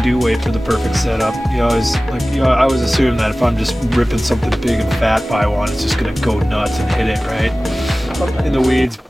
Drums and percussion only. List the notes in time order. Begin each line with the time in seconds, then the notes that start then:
0.09 high conga, low conga
0.21 open hi-hat, muted conga, low conga, shaker
0.34 cross-stick, shaker
0.46 kick, cross-stick, muted conga, high conga, shaker
0.71 open hi-hat, muted conga, shaker
0.84 high conga, shaker
0.95 kick, clap, mid tom, high conga, shaker
1.09 muted conga
1.20 cross-stick, open hi-hat, shaker
1.34 muted conga, low conga, shaker
1.45 kick, shaker
1.59 muted conga
1.70 open hi-hat, shaker
1.83 muted conga, low conga, shaker
1.95 kick, clap, high conga, shaker
2.08 cross-stick
2.19 open hi-hat, mid tom, muted conga, low conga, shaker
2.33 shaker
2.44 kick, cross-stick, mid tom, muted conga, high conga, shaker
2.69 open hi-hat, muted conga, shaker
2.82 clap, high conga, shaker
2.94 kick, clap, mid tom, high conga, shaker
3.07 muted conga
3.19 kick, open hi-hat, shaker
3.32 muted conga, shaker
3.43 kick, high conga, shaker
3.56 muted conga
3.68 cross-stick, open hi-hat, high conga, shaker
3.81 muted conga, shaker
3.93 kick, clap, shaker
4.06 high conga, low conga
4.18 open hi-hat, muted conga, low conga, shaker
4.31 cross-stick, shaker
4.43 kick, cross-stick, muted conga, high conga, shaker
4.67 open hi-hat, muted conga, shaker
4.80 high conga, shaker
4.91 kick, clap, mid tom, high conga, shaker
5.05 muted conga
5.17 cross-stick, open hi-hat, shaker
5.30 muted conga, low conga, shaker
5.42 kick, shaker
5.55 muted conga
5.67 open hi-hat, shaker
5.79 muted conga, low conga, shaker
5.91 kick, clap, high conga, shaker
6.05 cross-stick
6.16 open hi-hat, mid tom, muted conga, low conga, shaker
6.30 shaker
6.41 kick, cross-stick, mid tom, muted conga, high conga, shaker
6.66 open hi-hat, muted conga, shaker
6.79 clap, high conga, shaker
6.91 kick, clap, mid tom, high conga, shaker
7.04 muted conga
7.15 kick, open hi-hat, shaker
7.29 muted conga, shaker
7.39 kick, high conga, shaker
7.55 muted conga
7.65 cross-stick, open hi-hat, high conga, shaker
7.78 muted conga, shaker
7.90 kick, clap, shaker
8.03 high conga, low conga
8.14 open hi-hat, muted conga, low conga, shaker
8.28 cross-stick, shaker
8.39 kick, cross-stick, muted conga, high conga, shaker
8.64 open hi-hat, muted conga, shaker
8.78 high conga, shaker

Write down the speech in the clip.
do wait for the perfect setup. You know, it's like you know, I always assume that if I'm just ripping something big and fat by one, it's just gonna go nuts and hit it right Sometimes. in the weeds.